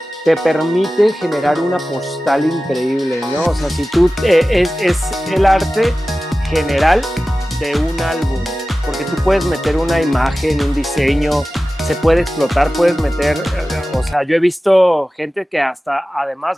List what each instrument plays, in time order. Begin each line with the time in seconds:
Already playing: analog synth pad A#5
0.02 tambourine
0.13 tambourine
0.26 closed hi-hat, tambourine
0.36 fm electric piano B3 F#4 A#4 B4 D#5 F#5, open hi-hat, tambourine
0.50 closed hi-hat, tambourine
0.60 fm electric piano B3 F#4 A#4 B4 D#5 A#5, tambourine
0.75 tambourine
0.84 fm electric piano B3 F#4 A#4 B4 D#5 G#5, tambourine
0.98 closed hi-hat, tambourine
1.08 tambourine
1.21 fm electric piano F#4 A#4 B4 D#5 F#5, closed hi-hat, tambourine
1.32 fm electric piano C#3 F4 G#4 B4 C#5 F5, tambourine
1.45 tambourine, high conga
1.55 fm electric piano C#3 F4 G#4 B4 C#5 D#5, tambourine
1.69 tambourine
1.79 tambourine
1.93 closed hi-hat, tambourine
2.03 tambourine
2.17 tambourine
2.27 fm electric piano C#3 F4 G#4 B4 C#5 G#5, tambourine
2.41 tambourine
2.51 tambourine, reverse cymbal
2.64 tambourine, high conga
2.74 snare, tambourine
2.89 tambourine
2.99 tambourine
3.11 snare, tambourine
3.22 fm electric piano F4 G#4 B4 C#5 G#5, snare, tambourine
3.36 tambourine, high conga
3.46 fm bass D#2, fm electric piano D#3 D#4 F#4 A#4 D#5 F#5, analog synth pad A#5, kick, closed hi-hat, crash, tambourine
3.60 snare, closed hi-hat, tambourine
3.70 fm bass D#2, snare, open hi-hat, tambourine
3.83 closed hi-hat, tambourine
3.93 fm bass D#2, kick, snare, clap, closed hi-hat, tambourine
4.07 closed hi-hat, tambourine
4.17 fm bass D#2, fm electric piano D#3 D#4 F#4 A#4 D#5 F#5, finger snap, open hi-hat, tambourine
4.31 closed hi-hat, tambourine
4.41 fm bass C#2, fm electric piano D#3 D#4 F#4 A#4 D#5 A#5, kick, closed hi-hat, tambourine
4.55 fm bass A#1, closed hi-hat, tambourine
4.65 fm electric piano D#3 D#4 F#4 A#4 D#5 G#5, finger snap, open hi-hat, tambourine
4.78 closed hi-hat, tambourine
4.88 kick, snare, clap, closed hi-hat, tambourine
5.02 fm electric piano D#3 D#4 F#4 A#4 D#5 F#5, closed hi-hat, tambourine
5.12 fm electric piano D#3 D#4 F#4 A#4 D#5 F#5, open hi-hat, tambourine
5.26 closed hi-hat, tambourine, high conga
5.36 fm bass D#2, fm electric piano D#3 D#4 F#4 A#4 D#5 F5, kick, closed hi-hat, tambourine
5.50 closed hi-hat, tambourine
5.60 fm bass D#2, open hi-hat, tambourine
5.74 closed hi-hat, tambourine
5.84 fm bass D#2, kick, snare, clap, closed hi-hat, tambourine
5.98 closed hi-hat, tambourine
6.08 fm bass D#2, fm electric piano D#3 D#4 F#4 A#4 D#5 G#5, open hi-hat, tambourine
6.21 closed hi-hat, tambourine
6.32 fm bass D#2, kick, closed hi-hat, tambourine
6.45 finger snap, closed hi-hat, tambourine
6.55 fm electric piano D#3 D#4 F#4 A#4 D#5 F#5, snare, open hi-hat, tambourine
6.69 fm bass D#2, closed hi-hat, tambourine
6.78 kick, snare, clap, closed hi-hat, tambourine
6.93 closed hi-hat, tambourine
7.03 fm electric piano B3 F#4 A#4 B4 D#5 F#5, open hi-hat, tambourine
7.17 fm bass B1, finger snap, closed hi-hat, tambourine, high conga
7.27 fm bass B1, fm electric piano B3 F#4 A#4 B4 D#5 F#5, kick, closed hi-hat, tambourine
7.40 snare, closed hi-hat, tambourine
7.51 fm bass B1, snare, open hi-hat, tambourine
7.64 closed hi-hat, tambourine
7.74 fm bass B1, kick, snare, clap, closed hi-hat, tambourine
7.88 closed hi-hat, tambourine
7.98 fm bass B1, fm electric piano B3 F#4 A#4 B4 D#5 F#5, finger snap, open hi-hat, tambourine
8.11 closed hi-hat, tambourine
8.22 fm bass F#1, fm electric piano B3 F#4 A#4 B4 D#5 A#5, kick, closed hi-hat, tambourine
8.36 fm bass F#2, closed hi-hat, tambourine
8.46 fm electric piano B3 F#4 A#4 B4 D#5 G#5, finger snap, open hi-hat, tambourine
8.59 closed hi-hat, tambourine
8.70 kick, snare, clap, closed hi-hat, tambourine
8.83 fm electric piano F#4 A#4 B4 D#5 F#5, closed hi-hat, tambourine
8.94 fm electric piano C#3 F4 G#4 B4 C#5 F5, open hi-hat, tambourine
9.07 closed hi-hat, tambourine, high conga
9.17 fm bass C#2, fm electric piano C#3 F4 G#4 B4 C#5 D#5, kick, closed hi-hat, tambourine
9.31 closed hi-hat, tambourine
9.41 fm bass C#2, open hi-hat, tambourine
9.55 closed hi-hat, tambourine
9.64 fm bass C#2, kick, snare, clap, closed hi-hat, tambourine
9.66 tambourine
9.78 closed hi-hat, tambourine
9.88 fm bass C#2, fm electric piano C#3 F4 G#4 B4 C#5 G#5, open hi-hat, tambourine
10.02 closed hi-hat, tambourine
10.13 fm bass C#2, kick, closed hi-hat, tambourine
10.26 finger snap, closed hi-hat, tambourine, high conga
10.36 snare, open hi-hat, tambourine
10.50 fm bass C#2, closed hi-hat, tambourine
10.60 kick, snare, clap, closed hi-hat, tambourine
10.74 closed hi-hat, tambourine
10.84 fm electric piano F4 G#4 B4 C#5 G#5, open hi-hat, tambourine
10.97 fm bass C#2, finger snap, closed hi-hat, tambourine, high conga
11.08 fm bass D#2, fm electric piano D#3 D#4 F#4 A#4 D#5 F#5, analog synth pad F5, kick, closed hi-hat, tambourine
11.21 snare, closed hi-hat, tambourine
11.31 fm bass D#2, snare, open hi-hat, tambourine
11.45 closed hi-hat, tambourine
11.55 fm bass D#2, kick, snare, clap, closed hi-hat, tambourine
11.69 closed hi-hat, tambourine
11.79 fm bass D#2, fm electric piano D#3 D#4 F#4 A#4 D#5 F#5, finger snap, open hi-hat, tambourine
11.92 closed hi-hat, tambourine
12.03 fm bass C#2, fm electric piano D#3 D#4 F#4 A#4 D#5 A#5, kick, closed hi-hat, tambourine
12.17 fm bass A#1, closed hi-hat, tambourine
12.27 fm electric piano D#3 D#4 F#4 A#4 D#5 G#5, finger snap, open hi-hat, tambourine
12.40 closed hi-hat, tambourine
12.51 kick, snare, clap, closed hi-hat, tambourine
12.64 fm electric piano D#3 D#4 F#4 A#4 D#5 F#5, closed hi-hat, tambourine
12.74 fm electric piano D#3 D#4 F#4 A#4 D#5 F#5, open hi-hat, tambourine
12.88 closed hi-hat, tambourine, high conga
12.98 fm bass D#2, fm electric piano D#3 D#4 F#4 A#4 D#5 F5, kick, closed hi-hat, tambourine
13.12 closed hi-hat, tambourine
13.22 fm bass D#2, open hi-hat, tambourine
13.36 closed hi-hat, tambourine
13.46 fm bass D#2, kick, snare, clap, closed hi-hat, tambourine
13.60 closed hi-hat, tambourine
13.70 fm bass D#2, fm electric piano D#3 D#4 F#4 A#4 D#5 G#5, open hi-hat, tambourine
13.83 closed hi-hat, tambourine
13.93 fm bass D#2, kick, closed hi-hat, tambourine
14.07 finger snap, closed hi-hat, tambourine